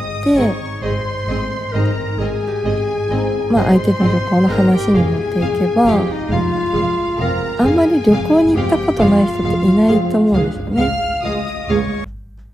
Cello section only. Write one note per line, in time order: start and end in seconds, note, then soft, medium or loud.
0.37 0.45 G#2 medium
0.83 0.91 G#2 medium
1.29 1.37 G#2 medium
1.74 1.82 G#2 medium
2.21 2.29 G#2 medium
2.65 2.73 G#2 medium
3.11 3.19 G#2 medium
3.57 3.65 G#2 medium
4.04 4.12 G#2 medium
4.48 4.56 G#2 medium
4.96 5.04 F2 medium
5.42 5.50 F2 medium
5.87 5.95 F2 medium
6.32 6.40 F2 medium
6.76 6.84 F2 medium
7.21 7.29 F2 medium
7.66 7.74 F2 medium
8.11 8.19 F2 medium
8.56 8.64 F2 medium
9.01 9.09 F2 medium
9.46 9.54 F2 medium
9.89 9.97 F2 medium
10.33 10.41 C#2 medium
10.78 10.86 C#2 medium
11.24 11.32 C#2 medium
11.70 11.78 C#2 medium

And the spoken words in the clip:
てまあ相手の旅行の話に持っていけばあんまり旅行に行ったことない人っていないと思うんですよね。